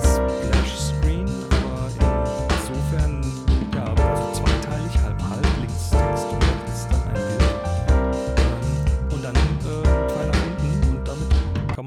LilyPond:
<<
  \new Staff \with { instrumentName = "Grand piano" } { \time 4/4 \key c \mixolydian \tempo 4 = 122 << { d''8 r2. r8 | r1 | r1 | r2 r8 c''8 d''8 g''8 |
r1 | r1 | } \\ { <g c' d' e' bes'>1 | <g c' d' e' a'>1 | <g bes d' f' a'>1 | <g a bes d' f' a'>1 |
<g c' d' e' bes'>1 | <g c' d' e' bes'>1 | } >> }
  \new Staff \with { instrumentName = "Fingered electric bass" } { \clef bass \time 4/4 \key c \mixolydian c,8 r16 c,8 r16 d,8 r16 c,16 c8 c,8 bes,,8 | c,8 r16 c,8 r16 d,8 r16 c,16 c8 c16 r16 g,16 f,,16 | g,,8 r16 g,,8 r16 bes,,8 r16 g,,16 g,8 g,,8 f,,8 | g,,8 r16 g,,8 r16 bes,,8 r16 g,,16 g,8 g,16 r16 f,16 bes,,16 |
c,8 r16 c,8 r16 d,8 r16 c,16 c8 d,8 bes,,8 | c,8 r16 c,8 r16 d,8 c16 c,16 r16 c,16 r16 f,,16 g,,16 f,,16 | }
  \new DrumStaff \with { instrumentName = "Drums" } \drummode { \time 4/4 <hh bd>8 hho16 hh16 <hc hh bd sn>8 hho16 hh16 <hh bd>8 hho16 hh16 <hc hh bd sn>8 hho16 hh16 | <hh bd>8 hho16 hh16 <hc hh bd sn>8 hho16 hh16 <hh bd>8 hho16 hh16 <bd sn>16 tommh16 toml16 tomfh16 | <hh bd>8 hho16 hh16 <hc hh bd sn>8 hho16 hh16 <hh bd>8 hho16 hh16 <hc hh bd sn>8 hho16 hh16 | <hh bd>8 hho16 hh16 <hc hh bd sn>8 hho16 hh16 <hh bd>8 hho16 hh16 <hc hh bd sn>8 hho16 hh16 |
<hh bd>8 hho16 hh16 <hc hh bd sn>8 hho16 hh16 <hh bd>8 hho16 hh16 <hc hh bd sn>8 hho16 hh16 | <hh bd>8 hho16 hh16 <hc hh bd sn>8 hho16 hh16 <hh bd>8 hho16 hh16 <bd sn>8 toml16 tomfh16 | }
>>